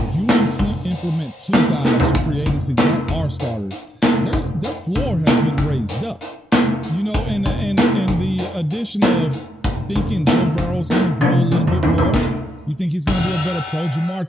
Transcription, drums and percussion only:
0.28 snare, open hi-hat
0.59 kick
0.90 open hi-hat
1.53 snare, open hi-hat
1.85 snare
2.00 floor tom
2.15 kick, closed hi-hat
2.46 kick, closed hi-hat
2.77 snare, closed hi-hat
3.08 kick, closed hi-hat
3.40 closed hi-hat
3.71 closed hi-hat
4.02 snare, closed hi-hat
4.33 kick, closed hi-hat
4.64 closed hi-hat
4.95 kick, closed hi-hat
5.27 snare, closed hi-hat
5.58 kick, closed hi-hat
5.89 closed hi-hat
6.21 closed hi-hat
6.52 snare, closed hi-hat
6.83 closed hi-hat
7.14 kick, closed hi-hat
7.46 kick, closed hi-hat
7.77 snare, closed hi-hat
8.08 kick, closed hi-hat
8.39 closed hi-hat
8.71 closed hi-hat
9.02 snare, closed hi-hat
9.33 closed hi-hat
9.64 kick, closed hi-hat
9.96 kick, closed hi-hat
10.26 snare, closed hi-hat
10.58 kick, closed hi-hat
10.90 snare
11.21 high tom
11.52 mid tom
11.67 mid tom
11.83 floor tom
11.98 floor tom
12.14 kick, snare
13.07 kick, crash

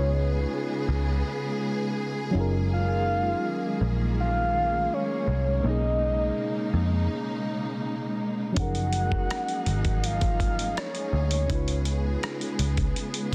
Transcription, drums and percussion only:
8.56 kick, closed hi-hat
8.75 closed hi-hat
8.93 closed hi-hat
9.12 kick
9.30 cross-stick, closed hi-hat
9.48 closed hi-hat
9.66 closed hi-hat
9.85 kick, closed hi-hat
10.04 closed hi-hat
10.21 kick, closed hi-hat
10.40 kick, closed hi-hat
10.59 closed hi-hat
10.77 cross-stick, closed hi-hat
10.95 closed hi-hat
11.31 closed hi-hat
11.50 kick, closed hi-hat
11.68 closed hi-hat
11.85 closed hi-hat
12.23 cross-stick, closed hi-hat
12.41 closed hi-hat
12.59 closed hi-hat
12.77 kick, closed hi-hat
12.96 closed hi-hat
13.14 closed hi-hat

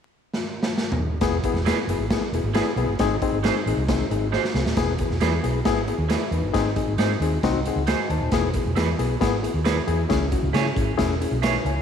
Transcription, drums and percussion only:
0.33 snare
0.63 snare
0.78 snare
0.92 floor tom
1.21 kick, snare, closed hi-hat
1.44 kick, closed hi-hat
1.55 snare
1.66 snare, closed hi-hat
1.89 closed hi-hat
2.10 kick, snare, closed hi-hat
2.34 closed hi-hat
2.55 snare, closed hi-hat
2.77 closed hi-hat
2.99 kick, snare, closed hi-hat
3.22 kick, closed hi-hat
3.44 snare, closed hi-hat
3.67 closed hi-hat
3.88 kick, snare, closed hi-hat
4.11 closed hi-hat
4.33 snare
4.45 snare
4.55 snare
4.66 snare
4.77 kick, snare, closed hi-hat
4.98 kick, closed hi-hat
5.11 snare
5.21 snare, closed hi-hat
5.44 closed hi-hat
5.65 kick, snare, closed hi-hat
5.88 closed hi-hat
6.10 snare, closed hi-hat
6.32 closed hi-hat
6.54 kick, snare, closed hi-hat
6.76 kick, closed hi-hat
6.98 snare, closed hi-hat
7.22 closed hi-hat
7.43 kick, snare, closed hi-hat
7.65 closed hi-hat
7.87 snare, closed hi-hat
8.10 closed hi-hat
8.32 kick, snare, closed hi-hat
8.54 kick, closed hi-hat
8.76 snare, closed hi-hat
8.99 closed hi-hat
9.21 kick, snare, closed hi-hat
9.44 closed hi-hat
9.65 snare, closed hi-hat
9.88 closed hi-hat
10.10 kick, snare, closed hi-hat
10.32 kick, closed hi-hat
10.54 snare, closed hi-hat
10.76 kick, closed hi-hat
10.99 kick, snare, closed hi-hat
11.22 closed hi-hat
11.43 snare, closed hi-hat
11.66 closed hi-hat

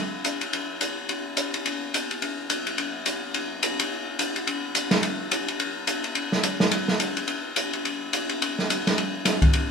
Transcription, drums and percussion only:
0.24 hi-hat pedal, ride
0.41 ride
0.53 ride
0.81 hi-hat pedal, ride
1.09 ride
1.37 hi-hat pedal, ride
1.54 ride
1.66 ride
1.94 hi-hat pedal, ride
2.11 ride
2.22 ride
2.50 hi-hat pedal, ride
2.67 ride
2.78 ride
3.06 hi-hat pedal, ride
3.34 ride
3.63 hi-hat pedal, ride
3.79 ride
4.19 hi-hat pedal, ride
4.36 ride
4.47 ride
4.75 hi-hat pedal, ride
4.91 snare, ride
5.03 ride
5.31 hi-hat pedal, ride
5.48 ride
5.60 ride
5.87 hi-hat pedal, ride
6.04 ride
6.15 ride
6.32 snare
6.43 hi-hat pedal, ride
6.60 snare
6.71 ride
6.88 snare
7.00 hi-hat pedal, ride
7.17 ride
7.28 ride
7.56 hi-hat pedal, ride
7.73 ride
7.85 ride
8.13 hi-hat pedal, ride
8.29 ride
8.42 ride
8.59 snare
8.70 hi-hat pedal, ride
8.87 snare, ride
8.98 ride
9.25 snare, hi-hat pedal, ride
9.42 kick, ride
9.53 ride

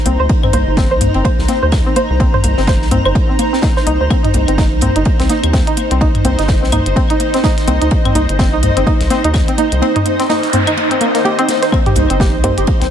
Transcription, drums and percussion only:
0.06 open hi-hat, ride, high conga
0.29 kick, ride, high conga
0.43 mid tom, claves
0.53 open hi-hat, ride, high conga
0.77 kick, snare, ride, high conga
1.01 mid tom, open hi-hat, ride, high conga
1.14 ride
1.25 kick, ride, high conga
1.39 snare
1.48 snare, open hi-hat, ride, high conga
1.72 kick, snare, ride, high conga, claves
1.96 open hi-hat, ride, high conga
2.20 kick, ride, high conga
2.34 mid tom
2.44 open hi-hat, ride, high conga
2.57 snare
2.67 kick, snare, ride, high conga
2.82 snare
2.91 mid tom, open hi-hat, ride, high conga
3.05 claves
3.15 kick, ride, high conga
3.39 open hi-hat, ride, high conga
3.53 snare
3.62 kick, snare, ride, high conga
3.76 snare
3.87 open hi-hat, ride, high conga
4.10 kick, ride, high conga, claves
4.24 closed hi-hat, mid tom
4.34 open hi-hat, ride, high conga
4.48 closed hi-hat
4.58 kick, snare, ride, high conga
4.81 mid tom, open hi-hat, ride, high conga
4.96 closed hi-hat, ride
5.05 kick, ride, high conga
5.20 snare, closed hi-hat
5.29 snare, open hi-hat, ride, high conga
5.44 closed hi-hat, claves
5.53 kick, snare, ride, high conga
5.67 closed hi-hat
5.77 open hi-hat, ride, high conga
5.91 closed hi-hat
6.01 kick, ride, high conga
6.15 closed hi-hat, mid tom
6.25 open hi-hat, ride, high conga
6.39 snare, closed hi-hat
6.48 kick, snare, ride, high conga
6.64 snare
6.72 mid tom, open hi-hat, ride, high conga, claves
6.86 closed hi-hat
6.96 kick, ride, high conga
7.10 closed hi-hat
7.20 open hi-hat, ride, high conga
7.34 snare, closed hi-hat
7.44 kick, snare, ride, high conga
7.58 snare, closed hi-hat
7.68 open hi-hat, ride, high conga
7.82 closed hi-hat
7.91 kick, ride, high conga
8.05 closed hi-hat, mid tom, claves
8.15 open hi-hat, ride, high conga
8.29 closed hi-hat
8.39 kick, snare, ride, high conga
8.63 mid tom, open hi-hat, ride, high conga
8.77 closed hi-hat, ride
8.87 kick, ride, high conga
9.00 snare, closed hi-hat
9.10 snare, open hi-hat, ride, high conga
9.24 closed hi-hat
9.34 kick, snare, ride, high conga, claves
9.48 closed hi-hat
9.58 open hi-hat, ride, high conga
9.72 closed hi-hat
9.82 ride, high conga
9.96 closed hi-hat, mid tom
10.06 open hi-hat, ride, high conga
10.20 snare, closed hi-hat
10.30 snare, ride, high conga
10.43 snare, closed hi-hat
10.53 mid tom, open hi-hat, ride, high conga
10.67 closed hi-hat, claves
10.77 ride, high conga
10.91 closed hi-hat
11.01 open hi-hat, ride, high conga
11.15 snare, closed hi-hat
11.25 ride, high conga
11.39 closed hi-hat
11.49 snare, open hi-hat, ride, high conga
11.63 snare, closed hi-hat
11.72 kick, ride, high conga, claves
11.86 closed hi-hat, mid tom
11.95 open hi-hat, ride, high conga
12.10 closed hi-hat
12.20 kick, snare, ride, high conga
12.44 mid tom, open hi-hat, ride, high conga
12.58 closed hi-hat, ride
12.67 kick, ride, high conga
12.82 snare, closed hi-hat

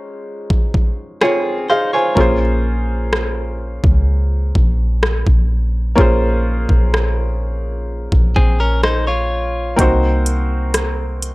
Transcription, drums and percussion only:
0.50 kick
0.74 kick
1.21 cross-stick
2.17 kick
3.13 cross-stick
3.84 kick
4.55 kick
5.03 cross-stick
5.27 kick
5.98 kick
6.69 kick
6.94 cross-stick
8.12 kick
8.36 kick
8.83 cross-stick
9.79 kick, closed hi-hat
10.26 closed hi-hat
10.74 cross-stick, closed hi-hat
11.22 closed hi-hat

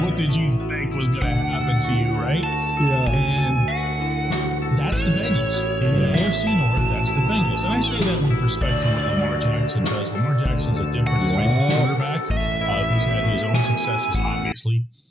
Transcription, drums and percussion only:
1.22 kick, ride
1.84 ride
2.45 ride
3.07 kick, ride
3.68 ride
4.30 snare, ride
4.92 kick
5.54 ride
6.15 snare, ride
6.77 kick, ride
7.39 ride
8.00 snare, ride
8.61 kick, crash
8.91 ride
9.23 ride
9.84 snare, ride
10.46 kick, ride
11.07 ride
11.69 snare, ride
12.30 kick, ride
12.61 ride
12.92 ride
13.54 snare, ride
14.14 kick, ride

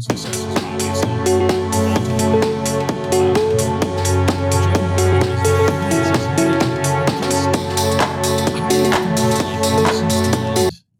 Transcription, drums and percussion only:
0.10 kick, ride
0.24 snare
0.33 open hi-hat, ride
0.56 kick, snare, ride
0.80 open hi-hat, ride
1.02 kick, ride
1.26 open hi-hat, ride
1.49 kick, snare, ride
1.72 open hi-hat
1.96 kick, ride
2.10 ride
2.19 open hi-hat, ride
2.42 kick, snare, ride
2.66 open hi-hat, ride
2.80 ride
2.89 kick, ride
3.04 ride
3.12 open hi-hat, ride
3.35 kick, snare, ride
3.50 ride
3.59 open hi-hat, ride
3.82 kick, ride
3.96 snare
4.05 open hi-hat, ride
4.28 kick, snare, ride
4.51 open hi-hat, ride
4.75 kick, ride
4.98 open hi-hat, ride
5.21 kick, snare, ride
5.45 open hi-hat
5.68 kick, ride
5.82 ride
5.91 open hi-hat, ride
6.14 kick, snare, ride
6.38 open hi-hat, ride
6.53 ride
6.60 kick, snare, ride
6.76 ride
6.84 open hi-hat, ride
7.07 kick, snare, ride
7.22 snare, ride
7.31 open hi-hat, ride
7.53 kick, closed hi-hat, ride, tambourine
7.69 snare
7.77 open hi-hat, ride, tambourine
7.92 closed hi-hat, tambourine
8.00 kick, snare, clap, closed hi-hat, ride, tambourine
8.23 open hi-hat, ride, tambourine
8.38 closed hi-hat, tambourine
8.47 kick, closed hi-hat, ride
8.70 open hi-hat, ride, tambourine
8.84 closed hi-hat, tambourine
8.93 kick, snare, clap, closed hi-hat, ride, tambourine
9.17 open hi-hat, tambourine
9.31 closed hi-hat, tambourine
9.36 closed hi-hat
9.40 kick, closed hi-hat, ride
9.54 ride
9.63 open hi-hat, ride, tambourine
9.78 closed hi-hat, tambourine
9.86 kick, snare, clap, closed hi-hat, ride
10.10 open hi-hat, ride, tambourine
10.24 closed hi-hat, ride, tambourine
10.33 kick, closed hi-hat, ride, tambourine
10.47 ride
10.56 open hi-hat, ride, tambourine

